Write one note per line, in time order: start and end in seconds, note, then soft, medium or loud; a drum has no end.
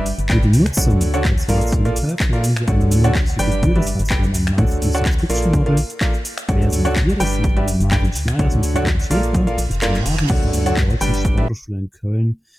0.00 0.13 G1 medium
0.06 open hi-hat loud
0.06 shaker medium
0.18 0.55 G1 medium
0.18 closed hi-hat soft
0.18 shaker soft
0.29 0.40 D3 medium
0.29 0.40 D4 medium
0.29 0.40 G4 medium
0.29 0.40 B4 medium
0.29 0.40 D5 medium
0.29 0.40 G5 loud
0.29 kick loud
0.29 clap loud
0.29 closed hi-hat medium
0.29 shaker soft
0.42 shaker soft
0.53 0.71 D2 medium
0.53 open hi-hat loud
0.53 shaker medium
0.66 finger snap medium
0.66 closed hi-hat soft
0.66 shaker soft
0.77 0.86 D2 medium
0.77 1.11 D3 medium
0.77 1.11 F#4 medium
0.77 1.11 A4 medium
0.77 1.11 C#5 medium
0.77 1.11 D5 medium
0.77 1.11 F#5 medium
0.77 kick loud
0.77 closed hi-hat medium
0.77 shaker soft
0.90 0.98 D2 medium
0.90 shaker soft
1.01 1.44 D2 medium
1.01 open hi-hat loud
1.01 shaker medium
1.14 1.23 D3 medium
1.14 1.23 F#4 medium
1.14 1.23 A4 medium
1.14 1.23 C#5 medium
1.14 1.23 D5 medium
1.14 1.23 F#5 loud
1.14 closed hi-hat soft
1.14 shaker soft
1.25 kick loud
1.25 clap loud
1.25 closed hi-hat medium
1.25 shaker soft
1.38 open hi-hat medium
1.38 shaker soft
1.49 2.03 A#1 medium
1.49 1.82 A#3 medium
1.49 1.82 F4 medium
1.49 1.82 A4 medium
1.49 1.82 A#4 medium
1.49 1.82 D5 medium
1.49 1.82 F5 medium
1.49 open hi-hat loud
1.49 shaker medium
1.61 closed hi-hat soft
1.61 shaker soft
1.72 kick loud
1.72 closed hi-hat medium
1.72 shaker soft
1.85 1.94 A#3 medium
1.85 1.94 F4 medium
1.85 1.94 A4 medium
1.85 1.94 A#4 medium
1.85 1.94 D5 medium
1.85 1.94 F5 medium
1.85 closed hi-hat soft
1.85 shaker soft
1.96 open hi-hat loud
1.96 shaker medium
2.09 closed hi-hat soft
2.09 shaker soft
2.20 kick loud
2.20 clap loud
2.20 closed hi-hat medium
2.20 shaker soft
2.33 2.42 A#3 medium
2.33 2.42 F4 medium
2.33 2.42 A4 medium
2.33 2.42 A#4 medium
2.33 2.42 D5 medium
2.33 2.42 F5 medium
2.33 shaker soft
2.44 open hi-hat loud
2.44 shaker medium
2.56 finger snap medium
2.56 closed hi-hat soft
2.56 shaker soft
2.68 2.77 D2 loud
2.68 3.01 D3 medium
2.68 3.01 F#4 medium
2.68 3.01 A4 medium
2.68 3.01 C#5 medium
2.68 3.01 D5 medium
2.68 3.01 F#5 medium
2.68 kick loud
2.68 closed hi-hat medium
2.68 shaker soft
2.80 2.88 D2 medium
2.80 shaker soft
2.91 3.34 D2 medium
2.91 open hi-hat loud
2.91 shaker medium
3.04 3.13 D3 medium
3.04 3.13 F#4 medium
3.04 3.13 A4 medium
3.04 3.13 C#5 medium
3.04 3.13 D5 medium
3.04 3.13 F#5 medium
3.04 closed hi-hat soft
3.04 shaker soft
3.15 kick loud
3.15 clap loud
3.15 closed hi-hat medium
3.15 shaker soft
3.28 shaker soft
3.39 3.94 G1 medium
3.39 3.73 G3 medium
3.39 3.73 D4 medium
3.39 3.73 G4 medium
3.39 3.73 B4 medium
3.39 3.73 D5 medium
3.39 3.73 G5 medium
3.39 open hi-hat loud
3.39 shaker medium
3.52 closed hi-hat soft
3.52 shaker soft
3.63 kick loud
3.63 closed hi-hat medium
3.63 shaker soft
3.76 3.85 G3 medium
3.76 3.85 D4 medium
3.76 3.84 G4 medium
3.76 3.85 B4 medium
3.76 3.85 D5 medium
3.76 3.84 E5 medium
3.76 closed hi-hat soft
3.87 open hi-hat loud
3.87 shaker medium
3.99 4.36 G1 medium
3.99 closed hi-hat soft
3.99 shaker soft
4.10 4.21 D3 medium
4.10 4.21 D4 medium
4.10 4.21 G4 medium
4.10 4.21 B4 medium
4.10 4.21 D5 medium
4.10 4.21 G5 loud
4.10 kick loud
4.10 clap loud
4.10 closed hi-hat medium
4.10 shaker soft
4.23 shaker soft
4.34 4.52 D2 medium
4.34 open hi-hat loud
4.34 shaker medium
4.47 finger snap medium
4.47 closed hi-hat soft
4.47 shaker soft
4.58 4.67 D2 medium
4.58 4.92 D3 medium
4.58 4.92 F#4 medium
4.58 4.92 A4 medium
4.58 4.92 C#5 medium
4.58 4.92 D5 medium
4.58 4.92 F#5 medium
4.58 kick loud
4.58 closed hi-hat medium
4.58 shaker soft
4.71 4.79 D2 medium
4.71 shaker soft
4.82 5.25 D2 medium
4.82 open hi-hat loud
4.82 shaker medium
4.95 5.04 D3 medium
4.95 5.04 F#4 medium
4.95 5.04 A4 medium
4.95 5.04 C#5 medium
4.95 5.04 D5 medium
4.95 5.04 F#5 loud
4.95 closed hi-hat medium
4.95 shaker soft
5.05 kick loud
5.05 clap loud
5.05 closed hi-hat medium
5.05 shaker soft
5.18 open hi-hat medium
5.18 shaker soft
5.30 5.84 A#1 medium
5.30 5.63 A#3 medium
5.30 5.63 F4 medium
5.30 5.63 A4 medium
5.30 5.63 A#4 medium
5.30 5.63 D5 medium
5.30 5.63 F5 medium
5.30 open hi-hat loud
5.30 shaker medium
5.42 closed hi-hat soft
5.42 shaker soft
5.53 kick loud
5.53 closed hi-hat medium
5.53 shaker soft
5.66 5.75 A#3 medium
5.66 5.75 F4 medium
5.66 5.75 A4 medium
5.66 5.75 A#4 medium
5.66 5.75 D5 medium
5.66 5.75 F5 loud
5.66 closed hi-hat soft
5.77 open hi-hat loud
5.77 shaker medium
5.90 closed hi-hat medium
5.90 shaker soft
6.01 6.11 A#3 medium
6.01 6.11 F4 medium
6.01 6.11 A4 medium
6.01 6.11 A#4 medium
6.01 6.11 D5 medium
6.01 6.11 F5 loud
6.01 kick loud
6.01 clap loud
6.01 closed hi-hat medium
6.01 shaker soft
6.14 shaker soft
6.25 open hi-hat loud
6.25 shaker medium
6.38 finger snap medium
6.38 closed hi-hat soft
6.38 shaker soft
6.49 6.58 D2 loud
6.49 6.82 D3 medium
6.49 6.82 F#4 medium
6.49 6.82 A4 medium
6.49 6.82 C#5 medium
6.49 6.82 D5 medium
6.49 6.82 F#5 medium
6.49 kick loud
6.49 closed hi-hat medium
6.49 shaker soft
6.61 6.69 D2 medium
6.61 shaker soft
6.72 7.15 D2 medium
6.72 open hi-hat loud
6.72 shaker medium
6.85 6.94 D3 medium
6.85 6.94 F#4 medium
6.85 6.94 A4 medium
6.85 6.94 C#5 medium
6.85 6.94 D5 medium
6.85 6.94 F#5 loud
6.85 closed hi-hat medium
6.85 shaker soft
6.96 kick loud
6.96 clap loud
6.96 closed hi-hat medium
6.96 shaker soft
7.09 shaker soft
7.20 7.75 G1 medium
7.20 7.53 G3 medium
7.20 7.53 D4 medium
7.20 7.54 G4 medium
7.20 7.53 B4 medium
7.20 7.53 D5 medium
7.20 7.54 G5 medium
7.20 open hi-hat loud
7.20 shaker medium
7.33 closed hi-hat medium
7.33 shaker soft
7.44 kick loud
7.44 closed hi-hat medium
7.44 shaker soft
7.56 7.65 G3 medium
7.56 7.65 D4 medium
7.56 7.65 G4 medium
7.56 7.65 B4 medium
7.56 7.65 D5 medium
7.56 7.65 E5 loud
7.56 closed hi-hat soft
7.68 open hi-hat loud
7.68 shaker medium
7.80 8.17 G1 medium
7.80 closed hi-hat medium
7.80 shaker soft
7.91 8.02 D3 medium
7.91 8.02 D4 medium
7.91 8.02 G4 medium
7.91 8.02 B4 medium
7.91 8.02 D5 medium
7.91 8.02 G5 loud
7.91 kick loud
7.91 clap loud
7.91 closed hi-hat medium
7.91 shaker soft
8.04 shaker soft
8.15 8.33 D2 medium
8.15 open hi-hat loud
8.15 shaker medium
8.28 finger snap medium
8.28 closed hi-hat medium
8.28 shaker soft
8.39 8.48 D2 loud
8.39 8.73 D3 medium
8.39 8.73 F#4 medium
8.39 8.73 A4 medium
8.39 8.73 C#5 medium
8.39 8.73 D5 medium
8.39 8.73 F#5 medium
8.39 kick loud
8.39 closed hi-hat medium
8.39 shaker soft
8.52 8.60 D2 medium
8.52 closed hi-hat soft
8.52 shaker soft
8.63 9.06 D2 medium
8.63 open hi-hat loud
8.63 shaker medium
8.76 8.85 D3 medium
8.76 8.85 F#4 medium
8.76 8.85 A4 medium
8.76 8.85 C#5 medium
8.76 8.85 D5 medium
8.76 8.85 F#5 loud
8.76 closed hi-hat medium
8.76 shaker soft
8.87 kick loud
8.87 clap loud
8.87 closed hi-hat medium
8.87 shaker soft
8.99 open hi-hat medium
8.99 shaker soft
9.11 9.57 A#1 medium
9.11 9.44 A#3 medium
9.11 9.44 F4 medium
9.11 9.44 A4 medium
9.11 9.44 A#4 medium
9.11 9.44 D5 medium
9.11 9.44 F5 medium
9.11 open hi-hat loud
9.11 shaker medium
9.23 closed hi-hat medium
9.23 shaker soft
9.34 kick loud
9.34 closed hi-hat medium
9.34 reverse cymbal medium
9.34 shaker soft
9.47 9.56 A#3 medium
9.47 9.56 F4 medium
9.47 9.56 A4 medium
9.47 9.56 A#4 medium
9.47 9.56 D5 medium
9.47 9.56 F5 medium
9.47 closed hi-hat soft
9.47 shaker soft
9.58 9.67 A#1 medium
9.58 open hi-hat medium
9.58 shaker medium
9.71 10.01 F1 medium
9.71 closed hi-hat medium
9.71 shaker soft
9.82 9.92 A#3 medium
9.82 9.92 F4 medium
9.82 9.92 A4 medium
9.82 9.92 A#4 medium
9.82 9.92 D5 medium
9.82 9.92 F5 loud
9.82 clap loud
9.82 closed hi-hat medium
9.82 shaker soft
9.94 clap soft
9.94 shaker soft
10.06 10.24 F1 medium
10.06 open hi-hat loud
10.06 shaker medium
10.18 finger snap medium
10.18 closed hi-hat medium
10.18 shaker soft
10.29 10.39 D2 loud
10.29 10.63 D3 medium
10.29 10.63 F#4 medium
10.29 10.63 A4 medium
10.29 10.63 C#5 medium
10.29 10.63 D5 medium
10.29 10.63 F#5 medium
10.29 kick loud
10.29 closed hi-hat medium
10.29 crash medium
10.29 shaker soft
10.42 10.50 D2 medium
10.42 shaker soft
10.53 10.96 D2 medium
10.53 open hi-hat loud
10.53 shaker medium
10.66 10.75 D3 medium
10.66 10.75 F#4 medium
10.66 10.75 A4 medium
10.66 10.75 C#5 medium
10.66 10.75 D5 medium
10.66 10.75 F#5 loud
10.66 closed hi-hat medium
10.66 shaker soft
10.77 kick loud
10.77 clap loud
10.77 closed hi-hat medium
10.77 shaker soft
10.90 shaker soft
11.01 11.48 G1 medium
11.01 11.34 G3 medium
11.01 11.34 D4 medium
11.01 11.34 G4 medium
11.01 11.34 B4 medium
11.01 11.34 D5 medium
11.01 11.34 G5 medium
11.01 open hi-hat loud
11.01 shaker medium
11.14 closed hi-hat medium
11.14 shaker soft
11.25 kick loud
11.25 closed hi-hat medium
11.25 shaker soft
11.37 11.46 G3 medium
11.37 11.46 D4 medium
11.37 11.46 G4 medium
11.37 11.46 B4 medium
11.37 11.46 D5 medium
11.37 11.46 E5 medium
11.37 closed hi-hat soft